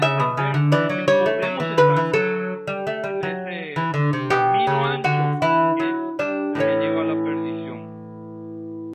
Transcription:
X:1
M:6/8
L:1/16
Q:3/8=55
K:Amix
V:1 name="Lute"
e4 d2 c4 B2 | A4 z8 | G4 F2 E4 D2 | C6 z6 |]
V:2 name="Lute" clef=bass
C, B,, C, D, E, F, G, A, F, E, D, E, | F,3 G, A, G, F,3 E, D, =C, | B,,2 C,2 D,2 E,2 F,2 G,2 | [A,,E,A,]12 |]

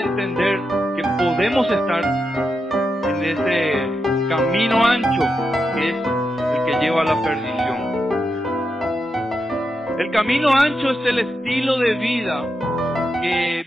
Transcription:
X:1
M:3/4
L:1/8
Q:1/4=176
K:Cm
V:1 name="Upright piano"
G2 =B2 d2 | g f2 e d2 | f2 e2 d2 | c2 e2 z2 |
[K:Em] G2 c2 e2 | g f2 e3 | B2 ^d2 f2 | a g2 f2 A |
G2 B2 e2 | f e d2 c2 | B6- | B4- B c |
B d e f g2 |]
V:2 name="Upright piano"
=B,,2 [DG]2 [G,DG]2 | =B,,2 [DG]2 [G,DG]2 | C,2 [CG]2 [G,CG]2 | G,,2 [CG]2 [G,CG]2 |
[K:Em] C,2 [CE]2 [G,CE]2 | C,2 [_B,E]2 [G,B,E]2 | B,,2 [B,^D]2 [F,B,D]2 | A,,2 [B,^D]2 [F,B,D]2 |
G,,2 [B,E]2 [E,B,E]2 | A,,2 [CE]2 [F,CE]2 | B,,2 [B,E]2 [G,B,E]2 | B,,2 [B,^D]2 [F,B,D]2 |
[E,,,E,,]2 [B,E]4 |]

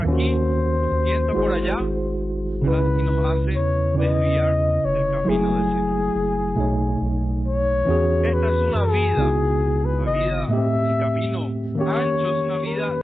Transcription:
X:1
M:6/8
L:1/16
Q:3/8=46
K:C#m
V:1 name="Flugelhorn"
=c8- c2 z2 | B4 c2 d4 c2 | G8- G z c2- | c2 B2 G4- G B d2 |
e4 z2 c4 B2 |]
V:2 name="Tine electric piano"
[D,^A,C=F^F]4- [D,A,C=F^F] z [G,EFG^B]4- [G,EFGB] z | [C,CEB]4- [C,CEB] z [C,CEB]4- [C,CEB] z | [F,A,EG]4- [F,A,EG] z [B,,A,Dc]4- [B,,A,Dc] z | [E,CFG]4- [E,CFG] z [C,B,DEF]4- [C,B,DEF] z |
[A,,A,B,=C=G]4- [A,,A,B,CG] z [D,^A,^CG]4- [D,A,CG] z |]
V:3 name="Analog synth bass" clef=bass
D,,4 D,,2 G,,,2 G,,,4 | C,,4 E,,6 =F,,,2 | F,,,4 F,,,2 B,,,2 B,,,4 | E,,4 F,,2 C,,4 G,,,2 |
z12 |]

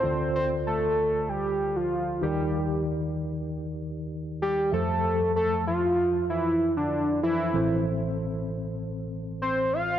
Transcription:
X:1
M:4/4
L:1/16
Q:1/4=96
K:Dm
V:1 name="Analog synth lead"
c2 c2 A4 G3 F3 G2- | G2 z8 z2 G2 A2- | A2 A2 F4 E3 D3 E2- | E2 z8 z2 c2 f2 |]
V:2 name="Tine electric piano"
[D,,D,FAcd]12- [D,,D,FAcd]2 [_E,,_E,_EGBd]2- | [_E,,_E,_EGBd]12- [E,,E,EGBd]2 [F,,F,Ac=e]2- | [F,,F,Ace]12- [F,,F,Ace]2 [F,EAc]2 | [A,,,A,,E,CAc]16 |]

